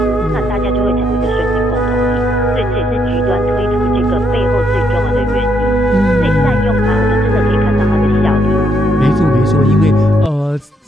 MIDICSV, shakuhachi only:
0, 0, Header, 1, 2, 480
1, 0, Start_track
1, 0, Tempo, 500000
1, 9848, End_track
2, 0, Start_track
2, 0, Title_t, "Shakuhachi"
2, 0, Program_c, 0, 77
2, 0, Note_on_c, 0, 68, 82
2, 909, Note_off_c, 0, 68, 0
2, 1175, Note_on_c, 0, 69, 77
2, 1623, Note_off_c, 0, 69, 0
2, 1676, Note_on_c, 0, 71, 79
2, 2601, Note_off_c, 0, 71, 0
2, 3115, Note_on_c, 0, 67, 78
2, 3259, Note_off_c, 0, 67, 0
2, 3259, Note_on_c, 0, 68, 78
2, 4093, Note_on_c, 0, 71, 90
2, 4107, Note_off_c, 0, 68, 0
2, 5046, Note_off_c, 0, 71, 0
2, 5051, Note_on_c, 0, 71, 89
2, 6513, Note_on_c, 0, 69, 86
2, 6527, Note_off_c, 0, 71, 0
2, 7002, Note_on_c, 0, 68, 73
2, 7017, Note_off_c, 0, 69, 0
2, 7490, Note_on_c, 0, 66, 74
2, 7505, Note_off_c, 0, 68, 0
2, 9848, Note_off_c, 0, 66, 0
2, 9848, End_track
0, 0, End_of_file